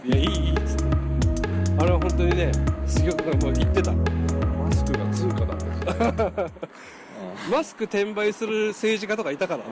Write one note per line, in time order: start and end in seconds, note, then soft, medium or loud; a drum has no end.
0.08 1.17 B3 medium
0.12 1.23 C#2 loud
0.12 1.20 E4 medium
0.12 kick loud
0.17 1.22 D#5 medium
0.27 cross-stick medium
0.35 closed hi-hat medium
0.56 cross-stick loud
0.78 cross-stick soft
0.78 closed hi-hat medium
0.92 kick medium
0.92 cross-stick medium
1.18 1.42 G#1 medium
1.18 1.82 B3 medium
1.18 kick loud
1.18 closed hi-hat medium
1.23 1.86 E4 medium
1.23 1.88 D#5 medium
1.37 closed hi-hat soft
1.44 1.87 F#2 medium
1.44 cross-stick loud
1.66 closed hi-hat medium
1.80 2.93 B3 medium
1.80 cross-stick medium
1.80 closed hi-hat soft
1.87 2.96 C#2 loud
1.87 7.13 B3 medium
1.87 2.95 E4 medium
1.87 kick loud
1.92 2.97 D#5 medium
2.02 cross-stick medium
2.10 closed hi-hat medium
2.31 5.05 E4 medium
2.31 cross-stick loud
2.52 7.12 G#4 medium
2.52 closed hi-hat medium
2.67 7.12 C#5 medium
2.67 kick medium
2.67 cross-stick soft
2.67 closed hi-hat soft
2.95 3.38 B3 medium
2.95 3.39 E4 medium
2.95 kick loud
2.95 closed hi-hat medium
2.99 3.40 D#5 medium
3.11 closed hi-hat soft
3.19 cross-stick loud
3.32 kick loud
3.39 3.61 B1 loud
3.39 3.60 B3 medium
3.39 3.61 E4 medium
3.39 closed hi-hat medium
3.43 3.62 D#5 loud
3.55 closed hi-hat soft
3.59 4.73 E2 loud
3.59 4.67 G#3 medium
3.59 kick loud
3.63 4.71 F#4 medium
3.68 4.73 C#5 medium
3.77 cross-stick medium
3.84 closed hi-hat medium
4.06 7.12 F#4 medium
4.06 cross-stick loud
4.25 7.12 E5 medium
4.25 cross-stick soft
4.25 closed hi-hat medium
4.42 kick medium
4.42 cross-stick soft
4.69 4.92 B1 medium
4.69 5.33 G#3 medium
4.69 5.36 F#4 medium
4.69 kick loud
4.73 5.38 C#5 medium
4.73 closed hi-hat medium
4.87 closed hi-hat soft
4.94 5.37 G#2 medium
4.94 cross-stick loud
5.17 closed hi-hat medium
5.30 6.43 G#3 medium
5.30 cross-stick medium
5.30 closed hi-hat soft
5.38 6.46 E2 loud
5.38 6.45 F#4 medium
5.38 6.47 C#5 medium
5.38 kick loud
5.52 cross-stick medium
5.60 closed hi-hat medium
5.82 cross-stick loud
6.04 closed hi-hat medium
6.18 kick medium
6.18 cross-stick soft
6.18 closed hi-hat soft
6.47 kick loud
6.47 closed hi-hat medium
6.62 closed hi-hat soft
6.70 cross-stick loud
6.83 kick loud
6.91 7.12 B1 medium
6.91 closed hi-hat medium
7.06 closed hi-hat soft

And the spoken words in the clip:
うんいや、いい、いい、っつって。あれは本当にね、杉岡君もう言ってた。マスクが通貨だった時代うんマスク転売する政治家とかいたからね。